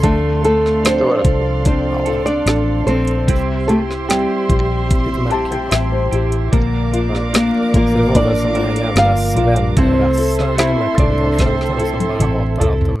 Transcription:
<<
  \new Staff \with { instrumentName = "String section" } { \time 4/4 \key d \minor \tempo 4 = 74 <a' d'' f'' c'''>1 | <g' c'' e'' c'''>1 | <bes' d'' f'' d'''>1 | <a' c'' e'' c'''>1 | }
  \new Staff \with { instrumentName = "Nylon-string guitar" } { \time 4/4 \key d \minor <a a'>8 <a a'>8 <c' c''>4 <c' c''>8. <d' d''>8. <c' c''>8~ | <c' c''>8 <a a'>8 <g g'>2~ <g g'>8 r8 | r4 <bes bes'>8 <bes bes'>8 <d' d''>4 <f' f''>4 | <c' c''>4 <e' e''>8 <d' d''>8 <c' c''>4. r8 | }
  \new Staff \with { instrumentName = "Felt piano" } { \time 4/4 \key d \minor << { r1 | r2 r8 a''16 g''16 e''16 c''8. | r1 | r1 | } \\ { d'8 a'8 d'8 a'8 d'8 a'8 d'8 a'8 | c'8 g'8 c'8 g'8 c'8 g'8 c'8 g'8 | bes8 f'8 bes8 f'8 bes8 f'8 bes8 f'8 | c'8 a'8 c'8 a'8 c'8 a'8 c'8 a'8 | } >> }
  \new Staff \with { instrumentName = "Clean electric guitar" } { \time 4/4 \key d \minor <d f c' d' a'>8 <c' d' a'>8 <f c' d' a'>4. <c' d' a'>8 <f c' d' a'>8 <c' d' a'>8 | <c g c' e' g'>8 <c' e' g'>8 <g c' e' g'>4. <c' e' g'>8 <g c' e' g'>8 <c' e' g'>8 | <bes, d f bes d' bes'>8 <f bes d' bes'>8 <f bes d' bes'>4. <f bes d' bes'>8 <f bes d' bes'>8 <f bes d' bes'>8 | <c a c' e' a'>8 <c' e' a'>8 <a c' e' a'>4. <c' e' a'>8 <a c' e' a'>8 <c' e' a'>8 | }
  \new Staff \with { instrumentName = "Fingered electric bass" } { \clef bass \time 4/4 \key d \minor d,4~ d,16 r16 c,4. a,,8 bes,,8 | c,4~ c,16 r16 bes,,4. a,,8 a,,8 | bes,,4~ bes,,16 r16 a,,4. g,,8 bes,,8 | c,4~ c,16 r16 c,4. a,,8 c,8 | }
  \new DrumStaff \with { instrumentName = "Drums" } \drummode { \time 4/4 <hh bd>8 hh16 sn16 <hh sn>8 <hh bd>8 <hh bd>8 hh16 hh16 <hh sn>8 hh16 hh16 | <hh bd>8 hh16 sn16 <hh sn>8 <hh bd>8 <hh bd>8 hh16 hh16 <hh sn>8 hh16 hh16 | <hh bd>8 hh16 sn16 <hh sn>8 <hh bd>8 <hh bd>8 hh16 hh16 <hh sn>8 hh16 hh16 | <hh bd>8 hh16 sn16 <hh sn>8 <hh bd>8 <hh bd sn>16 sn16 hh16 <hh tommh>16 <hh toml>8 <hh tomfh>16 tomfh16 | }
>>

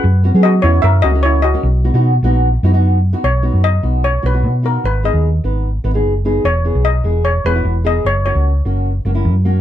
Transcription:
<<
  \new Staff \with { instrumentName = "Steel pan" } { \time 4/4 \key b \major \tempo 4 = 150 <b' fis''>4 <fis' dis''>8 <e' cis''>8 <ais' e''>8 <fis' dis''>8 <e' cis''>8 <fis' dis''>8~ | <fis' dis''>2. r4 | cis''4 dis''4 cis''8 b'4 ais'8 | b'8 dis''4 r2 r8 |
cis''4 dis''4 cis''8 b'4 dis''8 | cis''8 cis''4 r2 r8 | }
  \new Staff \with { instrumentName = "Nylon-string guitar" } { \time 4/4 \key b \major r8 <b cis' fis'>16 <b cis' gis'>8 r16 <b cis' fis'>8 r8 <ais cis' fis'>16 <ais cis' fis'>8 r8 <ais cis' fis'>16 | r8 <b dis' fis'>16 <b dis' fis'>8 r16 <b dis' fis'>8 r8 <b dis' fis'>16 <b dis' fis'>8 r8 <b dis' fis'>16 | r8 <b dis' fis'>8 r8 <b dis' fis'>8 r8 <b dis' fis'>16 <b dis' fis'>8 r16 <b dis' fis'>8 | r8 <b dis' gis'>8 r8 <b dis' b'>8 r8 <b dis' b'>16 <b dis' gis'>8 r16 <b dis' gis'>8 |
r8 <b e' gis'>8 r8 <b e' gis'>8 r8 <b e' gis'>16 <b e' fis'>8 r16 <b e' gis'>8 | r8 <ais cis' fis'>8 r8 <ais cis' fis'>8 r8 <ais cis' fis'>16 <ais cis' e'>8 r16 <ais cis' fis'>8 | }
  \new Staff \with { instrumentName = "Fingered electric bass" } { \clef bass \time 4/4 \key b \major fis,8. fis8. e,8 fis,8 cis,4. | b,,8. b,8. ais,,4 fis,4. | b,,8. fis,8. b,,4 b,,8 b,4 | gis,,8. dis,8. gis,,4 gis,,8 fis,,4 |
e,,8. b,,8. e,,4 e,,8 e,,4 | fis,,8. cis,8. fis,,4 fis,,8 fis,4 | }
>>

